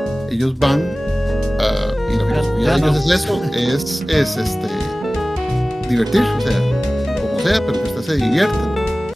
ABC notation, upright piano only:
X:1
M:3/4
L:1/8
Q:"Swing" 1/4=177
K:Fm
V:1 name="Upright piano"
z3 [A,D_GB]3 | z [B,EAe]3 z2 | z [A,DB_g]2 [C,FBd]3 | z [G,CFB]2 [G,CFB]3 |
[K:G#phr] z4 z [F,B,EA] | z4 z [G,CFB] | z3 [G,CFB]3 | z3 [G,CFB]3 |
z2 [F,B,EA] z3 |]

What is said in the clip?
Ellos van, y la filosofía de ellos es eso, es, es este, divertir, o sea, como sea, pero que usted se divierta